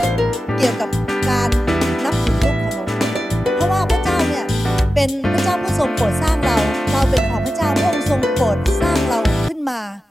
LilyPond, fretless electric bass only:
\new Staff \with { instrumentName = "Fretless electric bass" } { \clef bass \time 4/4 \key g \mixolydian \tempo 4 = 101 a,,8 r16 a,8 r16 a,,16 r16 g,,8 r16 e,8 r16 a,,8 | a,,8 r16 a,8 r16 a,,16 r16 g,,8 r16 e,8 r16 a,,8 | g,,8 r16 g,8 r16 g,,16 r16 f,,8 r16 d,8 r16 g,,8 | g,,8 r16 g,8 r16 g,,16 r16 f,,8 r16 d,8 r16 a,,8 | }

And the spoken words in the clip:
เกี่ยวกับการนับถือรูปเคารพเพราะว่าพระเจ้าเนี่ยเป็นพระเจ้าผู้ทรงโปรดสร้างเราเราเป็นของพระเจ้าพระองค์ทรงโปรดสร้างเราขึ้นมา